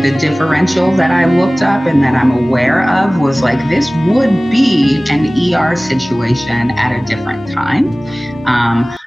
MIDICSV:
0, 0, Header, 1, 4, 480
1, 0, Start_track
1, 0, Tempo, 714286
1, 343, Time_signature, 4, 2, 24, 8
1, 2263, Tempo, 731707
1, 4183, Tempo, 789474
1, 5809, End_track
2, 0, Start_track
2, 0, Title_t, "Violin"
2, 0, Program_c, 0, 40
2, 0, Note_on_c, 0, 68, 48
2, 101, Note_on_c, 0, 65, 50
2, 111, Note_off_c, 0, 68, 0
2, 340, Note_on_c, 0, 63, 44
2, 350, Note_off_c, 0, 65, 0
2, 577, Note_on_c, 0, 66, 47
2, 587, Note_off_c, 0, 63, 0
2, 815, Note_off_c, 0, 66, 0
2, 819, Note_on_c, 0, 65, 51
2, 1060, Note_on_c, 0, 63, 48
2, 1070, Note_off_c, 0, 65, 0
2, 1785, Note_off_c, 0, 63, 0
2, 1792, Note_on_c, 0, 61, 44
2, 2264, Note_on_c, 0, 63, 48
2, 2274, Note_off_c, 0, 61, 0
2, 2742, Note_on_c, 0, 66, 51
2, 2752, Note_off_c, 0, 63, 0
2, 3219, Note_on_c, 0, 68, 46
2, 3229, Note_off_c, 0, 66, 0
2, 3458, Note_off_c, 0, 68, 0
2, 3463, Note_on_c, 0, 66, 42
2, 3694, Note_off_c, 0, 66, 0
2, 3698, Note_on_c, 0, 63, 42
2, 4633, Note_off_c, 0, 63, 0
2, 4650, Note_on_c, 0, 65, 36
2, 4888, Note_on_c, 0, 61, 34
2, 4897, Note_off_c, 0, 65, 0
2, 5131, Note_on_c, 0, 62, 32
2, 5140, Note_off_c, 0, 61, 0
2, 5571, Note_off_c, 0, 62, 0
2, 5624, Note_on_c, 0, 65, 37
2, 5809, Note_off_c, 0, 65, 0
2, 5809, End_track
3, 0, Start_track
3, 0, Title_t, "Felt piano"
3, 0, Program_c, 1, 0
3, 0, Control_c, 1, 64, 127
3, 0, Note_on_c, 1, 44, 42
3, 0, Note_on_c, 1, 51, 35
3, 0, Note_on_c, 1, 61, 35
3, 0, Note_on_c, 1, 63, 37
3, 82, Note_off_c, 1, 61, 0
3, 83, Note_off_c, 1, 63, 0
3, 105, Note_on_c, 1, 61, 38
3, 317, Note_off_c, 1, 44, 0
3, 339, Note_on_c, 1, 42, 46
3, 344, Note_off_c, 1, 61, 0
3, 355, Control_c, 1, 64, 0
3, 356, Note_off_c, 1, 51, 0
3, 458, Control_c, 1, 64, 127
3, 576, Note_on_c, 1, 49, 30
3, 815, Note_off_c, 1, 49, 0
3, 825, Note_on_c, 1, 49, 35
3, 827, Note_on_c, 1, 63, 36
3, 829, Note_on_c, 1, 54, 38
3, 1041, Note_off_c, 1, 49, 0
3, 1043, Note_off_c, 1, 63, 0
3, 1044, Note_off_c, 1, 54, 0
3, 1067, Note_on_c, 1, 49, 29
3, 1276, Note_off_c, 1, 42, 0
3, 1304, Note_on_c, 1, 42, 41
3, 1452, Note_off_c, 1, 49, 0
3, 1551, Note_on_c, 1, 49, 32
3, 1785, Note_on_c, 1, 61, 33
3, 1785, Note_on_c, 1, 63, 33
3, 1788, Note_on_c, 1, 66, 37
3, 1932, Note_off_c, 1, 49, 0
3, 2000, Note_off_c, 1, 61, 0
3, 2000, Note_off_c, 1, 63, 0
3, 2002, Note_off_c, 1, 66, 0
3, 2025, Note_on_c, 1, 61, 35
3, 2236, Note_off_c, 1, 42, 0
3, 2259, Note_on_c, 1, 39, 45
3, 2264, Note_off_c, 1, 61, 0
3, 2275, Control_c, 1, 64, 0
3, 2389, Control_c, 1, 64, 127
3, 2499, Note_on_c, 1, 46, 31
3, 2741, Note_on_c, 1, 61, 33
3, 2741, Note_on_c, 1, 63, 32
3, 2744, Note_on_c, 1, 66, 35
3, 2883, Note_off_c, 1, 46, 0
3, 2956, Note_off_c, 1, 61, 0
3, 2956, Note_off_c, 1, 63, 0
3, 2957, Note_off_c, 1, 66, 0
3, 2985, Note_on_c, 1, 61, 32
3, 3189, Note_off_c, 1, 39, 0
3, 3219, Note_on_c, 1, 39, 40
3, 3364, Note_off_c, 1, 61, 0
3, 3457, Note_on_c, 1, 46, 31
3, 3700, Note_on_c, 1, 61, 27
3, 3705, Note_on_c, 1, 63, 30
3, 3705, Note_on_c, 1, 66, 30
3, 3842, Note_off_c, 1, 46, 0
3, 3916, Note_off_c, 1, 61, 0
3, 3919, Note_off_c, 1, 63, 0
3, 3919, Note_off_c, 1, 66, 0
3, 3941, Note_on_c, 1, 61, 31
3, 4158, Note_off_c, 1, 39, 0
3, 4184, Note_off_c, 1, 61, 0
3, 4185, Note_on_c, 1, 37, 39
3, 4195, Control_c, 1, 64, 0
3, 4301, Control_c, 1, 64, 127
3, 4420, Note_on_c, 1, 44, 25
3, 4658, Note_on_c, 1, 61, 27
3, 4660, Note_on_c, 1, 63, 28
3, 4663, Note_on_c, 1, 65, 30
3, 4798, Note_off_c, 1, 44, 0
3, 4872, Note_off_c, 1, 61, 0
3, 4874, Note_off_c, 1, 63, 0
3, 4875, Note_off_c, 1, 65, 0
3, 4894, Note_on_c, 1, 61, 23
3, 5114, Note_off_c, 1, 37, 0
3, 5135, Note_on_c, 1, 34, 35
3, 5138, Note_off_c, 1, 61, 0
3, 5151, Control_c, 1, 64, 0
3, 5241, Control_c, 1, 64, 127
3, 5383, Note_on_c, 1, 41, 25
3, 5626, Note_on_c, 1, 65, 27
3, 5769, Note_off_c, 1, 41, 0
3, 5809, Note_off_c, 1, 34, 0
3, 5809, Note_off_c, 1, 65, 0
3, 5809, End_track
4, 0, Start_track
4, 0, Title_t, "Cello"
4, 0, Program_c, 2, 42
4, 0, Note_on_c, 2, 61, 75
4, 351, Note_on_c, 2, 60, 79
4, 361, Note_off_c, 2, 61, 0
4, 1301, Note_off_c, 2, 60, 0
4, 1305, Note_on_c, 2, 58, 67
4, 2244, Note_off_c, 2, 58, 0
4, 2267, Note_on_c, 2, 58, 73
4, 3222, Note_on_c, 2, 56, 58
4, 3232, Note_off_c, 2, 58, 0
4, 3694, Note_off_c, 2, 56, 0
4, 3698, Note_on_c, 2, 54, 54
4, 4173, Note_off_c, 2, 54, 0
4, 4185, Note_on_c, 2, 56, 59
4, 4893, Note_on_c, 2, 53, 46
4, 4902, Note_off_c, 2, 56, 0
4, 5135, Note_on_c, 2, 50, 40
4, 5145, Note_off_c, 2, 53, 0
4, 5622, Note_off_c, 2, 50, 0
4, 5809, End_track
0, 0, End_of_file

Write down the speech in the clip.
the differential that I looked up and that I'm aware of was like, this would be an ER situation at a different time. Um,